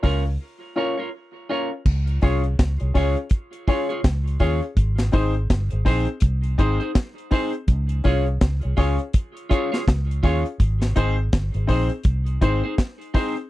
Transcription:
0.03 fingered electric bass C#2, grand piano C#4 F4 A#4 C#5, clean electric guitar F4 A#4 C#5, kick, open hi-hat
0.76 grand piano C#4 F4 A#4 C#5, clean electric guitar F4 A#4 C#5
0.97 clean electric guitar F4 A#4 C#5
1.49 grand piano C#4 F4 A#4 C#5, clean electric guitar F4 A#4 C#5
1.86 fingered electric bass C#2, kick, crash
2.07 closed hi-hat
2.21 fingered electric bass C2, grand piano C#4 F4 G#4 C#5, clean electric guitar F4 G#4 C#5, kick, open hi-hat
2.44 closed hi-hat
2.59 fingered electric bass C#2, kick, snare, closed hi-hat
2.80 fingered electric bass C2, grand piano G#4 C#5, closed hi-hat
2.94 fingered electric bass C#2, grand piano C#4 F4 G#4 C#5, clean electric guitar F4 G#4 C#5, kick, open hi-hat
3.16 closed hi-hat
3.30 kick, closed hi-hat
3.53 closed hi-hat
3.68 grand piano C#4 F4 G#4 C#5, clean electric guitar F4 G#4 C#5, kick, open hi-hat
3.89 clean electric guitar F4 G#4 C#5, closed hi-hat
4.04 fingered electric bass C#2, kick, snare, closed hi-hat
4.27 closed hi-hat
4.39 fingered electric bass D#2, grand piano C#4 F4 G#4 C#5, clean electric guitar F4 G#4 C#5, kick, open hi-hat
4.62 closed hi-hat
4.77 fingered electric bass G#1, kick, closed hi-hat
4.98 snare, closed hi-hat
5.12 fingered electric bass G#1, grand piano C4 D#4 G#4 C5, clean electric guitar D#4 G#4 C5, kick, open hi-hat
5.35 closed hi-hat
5.50 fingered electric bass G1, kick, snare, closed hi-hat
5.71 fingered electric bass G#1, grand piano G#4 C5, closed hi-hat
5.85 fingered electric bass A#1, grand piano C4 D#4 G#4 C5, clean electric guitar D#4 G#4 C5, kick, open hi-hat
6.06 closed hi-hat
6.20 fingered electric bass C2, kick, closed hi-hat
6.43 closed hi-hat
6.58 fingered electric bass G#1, grand piano C4 D#4 G#4 C5, clean electric guitar D#4 G#4 C5, kick, closed hi-hat
6.80 clean electric guitar D#4 G#4 C5, closed hi-hat
6.95 kick, snare, closed hi-hat
7.18 closed hi-hat
7.31 grand piano C4 D#4 G#4 C5, clean electric guitar D#4 G#4 C5, kick, open hi-hat
7.53 closed hi-hat
7.68 fingered electric bass C#2, kick, closed hi-hat
7.89 closed hi-hat
8.04 fingered electric bass C2, grand piano C#4 F4 G#4 C#5, clean electric guitar F4 G#4 C#5, kick, open hi-hat
8.26 closed hi-hat
8.41 fingered electric bass C#2, kick, snare, closed hi-hat
8.61 fingered electric bass C2, grand piano G#4 C#5, closed hi-hat
8.77 fingered electric bass C#2, grand piano C#4 F4 G#4 C#5, clean electric guitar F4 G#4 C#5, kick, open hi-hat
8.99 closed hi-hat
9.13 kick, closed hi-hat
9.37 closed hi-hat
9.49 grand piano C#4 F4 G#4 C#5, clean electric guitar F4 G#4 C#5, kick, closed hi-hat
9.72 clean electric guitar F4 G#4 C#5, snare, closed hi-hat
9.88 fingered electric bass C#2, kick, snare, closed hi-hat
10.11 closed hi-hat
10.23 fingered electric bass D#2, grand piano C#4 F4 G#4 C#5, clean electric guitar F4 G#4 C#5, kick, open hi-hat
10.46 closed hi-hat
10.60 fingered electric bass G#1, kick, closed hi-hat
10.81 snare, closed hi-hat
10.96 fingered electric bass G#1, grand piano C4 D#4 G#4 C5, clean electric guitar D#4 G#4 C5, kick, closed hi-hat
11.33 fingered electric bass G1, kick, snare, closed hi-hat
11.54 fingered electric bass G#1, grand piano G#4 C5, closed hi-hat
11.67 fingered electric bass A#1, grand piano C4 D#4 G#4 C5, clean electric guitar D#4 G#4 C5, kick, open hi-hat
11.89 closed hi-hat
12.03 fingered electric bass C2, kick, closed hi-hat
12.26 closed hi-hat
12.41 fingered electric bass G#1, grand piano C4 D#4 G#4 C5, clean electric guitar D#4 G#4 C5, kick, closed hi-hat
12.64 clean electric guitar D#4 G#4 C5
12.78 kick, snare, closed hi-hat
13.01 closed hi-hat
13.14 grand piano C4 D#4 G#4 C5, clean electric guitar D#4 G#4 C5, kick, open hi-hat
13.37 closed hi-hat

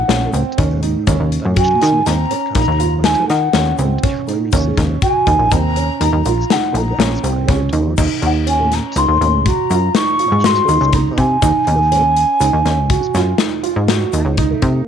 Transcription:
Already playing: flute F#5
0.08 analog synth bass A#1, grand piano C#4, snare, closed hi-hat
0.33 analog synth bass C#2, grand piano C4, closed hi-hat, shaker
0.58 analog synth bass D#2, grand piano C#4, kick, closed hi-hat
0.83 grand piano D#4, closed hi-hat, shaker
1.07 analog synth bass D#2, grand piano C#4, kick, closed hi-hat, shaker
1.20 analog synth bass D#2
1.32 closed hi-hat
1.45 analog synth bass F#2
1.56 grand piano F#4, flute G#5, kick, closed hi-hat
1.81 analog synth bass D#3, grand piano D#4, snare, closed hi-hat
2.06 analog synth bass D#2, grand piano C4, flute A#5, snare, closed hi-hat, shaker
2.31 grand piano C#4, closed hi-hat
2.55 analog synth bass A#1, grand piano D#4, flute A#5, kick, snare, closed hi-hat
2.68 analog synth bass D#2
2.80 grand piano F4, closed hi-hat, shaker
3.04 grand piano D#4, flute G#5, snare, closed hi-hat, shaker
3.28 analog synth bass D#3, flute F#5, snare, closed hi-hat, shaker
3.53 analog synth bass D#2, grand piano C#4, snare, closed hi-hat
3.78 analog synth bass C#2, grand piano C4, closed hi-hat, shaker
4.03 grand piano C#4, kick, closed hi-hat
4.27 grand piano D#4, closed hi-hat, shaker
4.52 analog synth bass D#2, grand piano C#4, kick, closed hi-hat, shaker
4.77 analog synth bass D#2, kick, snare, closed hi-hat
5.02 grand piano F#4, flute G#5, kick, closed hi-hat, shaker
5.26 analog synth bass D#2, grand piano D#4, kick, closed hi-hat, shaker
5.39 analog synth bass A#1
5.51 analog synth bass D#2, grand piano C4, flute A#5, kick, closed hi-hat, shaker
5.76 grand piano C#4, closed hi-hat, shaker
6.01 analog synth bass D#2, grand piano D#4, flute A#5, closed hi-hat
6.13 analog synth bass D#2
6.25 analog synth bass A#1, grand piano F4, closed hi-hat, shaker
6.50 grand piano D#4, flute F#5, snare, closed hi-hat
6.74 analog synth bass A#1, flute A#5, closed hi-hat, shaker
6.99 analog synth bass A#1, grand piano C#4, snare, closed hi-hat
7.23 analog synth bass C2, grand piano C4, closed hi-hat, shaker
7.48 analog synth bass C#2, grand piano C#4, kick, snare, closed hi-hat
7.72 analog synth bass D#2, grand piano D#4, closed hi-hat, shaker
7.97 analog synth bass D#2, grand piano D#4, kick, crash, shaker
8.22 analog synth bass D#2, grand piano D#4, flute F#5, closed hi-hat
8.47 grand piano C#4, flute G#5, closed hi-hat
8.72 flute A#5, snare, closed hi-hat
8.96 analog synth bass C#2, grand piano D#4, flute C6, closed hi-hat, shaker
9.08 analog synth bass D#2
9.21 analog synth bass D#2, grand piano C#4, closed hi-hat
9.33 analog synth bass C#2
9.46 grand piano F#4, flute A#5, kick, closed hi-hat
9.70 analog synth bass F#2, grand piano F4, closed hi-hat, shaker
9.95 grand piano D#4, flute C#6, snare, closed hi-hat, shaker
10.19 grand piano F4, closed hi-hat
10.32 analog synth bass G#2
10.44 grand piano F#4, flute C6, snare, closed hi-hat, shaker
10.68 analog synth bass D#2, grand piano D#4, closed hi-hat, shaker
10.81 analog synth bass C#2
10.93 grand piano D#4, flute A#5, kick, closed hi-hat
11.18 analog synth bass C3, flute G#5, kick, closed hi-hat
11.42 analog synth bass D#2, grand piano D#4, kick, closed hi-hat, shaker
11.66 analog synth bass D#2, grand piano D#4, closed hi-hat
11.92 grand piano C#4, closed hi-hat
12.16 closed hi-hat
12.40 analog synth bass C#2, grand piano D#4, closed hi-hat, shaker
12.53 analog synth bass D#2
12.65 analog synth bass D#2, grand piano C#4, snare, closed hi-hat
12.78 analog synth bass C#2
12.89 grand piano F#4, kick, closed hi-hat
13.15 analog synth bass F#2, grand piano F4, snare, closed hi-hat, shaker
13.38 grand piano D#4, snare, closed hi-hat, shaker
13.63 grand piano F4, closed hi-hat
13.76 analog synth bass G#2
13.88 grand piano F#4, snare, closed hi-hat, shaker
14.13 analog synth bass D#2, grand piano D#4, closed hi-hat, shaker
14.25 analog synth bass C#2
14.37 grand piano D#4, kick, closed hi-hat
14.62 analog synth bass C3, kick, closed hi-hat

